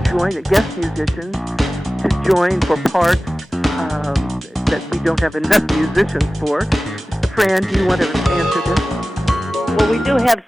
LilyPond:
<<
  \new Staff \with { instrumentName = "Synth bell" } { \time 4/4 \key fis \major \tempo 4 = 117 r1 | r1 | r1 | r1 |
dis'''8 cis'''4. cis'''4 eis'''4 | }
  \new Staff \with { instrumentName = "Analog polysynth" } { \time 4/4 \key fis \major r1 | r1 | r1 | r1 |
<eis' gis' ais' cis''>4 r4. <eis' gis' ais' cis''>4 r8 | }
  \new Staff \with { instrumentName = "Analog synth pad" } { \time 4/4 \key fis \major r1 | r1 | r1 | r1 |
<fis gis ais eis'>1 | }
  \new Staff \with { instrumentName = "Slap bass" } { \clef bass \time 4/4 \key fis \major fis,,8 r16 fis,,8 r16 gis,,8 r8 ais,,8 fis,,8 b,,8 | cis,8 r16 cis,16 r16 cis16 r16 cis,16 r16 dis,16 r16 eis,16 eis,8 gis,,8 | b,,8 r16 b,,8 r16 cis,8 r8 dis,8 b,,8 fis,,8 | gis,,8 r16 gis,,16 r16 gis,16 r16 gis,,16 r16 gis,16 r16 gis,16 gis,16 gis,,16 r16 ais,,16 |
fis,,8 r16 fis,,16 r16 ais,,16 r16 gis,,16 fis,8 r16 eis,16 dis,8 b,,8 | }
  \new DrumStaff \with { instrumentName = "Drums" } \drummode { \time 4/4 <hh bd>16 hh16 hh16 hh16 <hc bd sn>16 hh16 hh16 hh16 <hh bd>16 hh16 hh16 hh16 <hc bd sn>16 hh16 hh16 hh16 | <hh bd>16 hh16 hh16 hh16 <hc bd sn>16 hh16 hh16 hh16 <hh bd>16 hh16 hh16 hh16 <hc bd sn>16 hh16 hh16 hh16 | <hh bd>16 hh16 hh16 hh16 <hc bd sn>16 hh16 hh16 hh16 <hh bd>16 hh16 hh16 hh16 <hc bd sn>16 hh16 hh16 hh16 | <hh bd>16 hh16 hh16 hh16 <hc bd sn>16 hh16 hh16 hh16 <hh bd>16 hh16 hh16 hh16 <bd sn>16 sn16 sn16 sn16 |
<cymc bd>16 hh16 hh16 hh16 <hc bd sn>16 hh16 hh16 hh16 <hh bd>16 hh16 hh16 hh16 <hc bd sn>16 hh16 hh16 hh16 | }
>>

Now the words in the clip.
join. Guest musicians to join for parts um, that we don't have enough musicians for. Fran, do you want to answer this? Well, we do have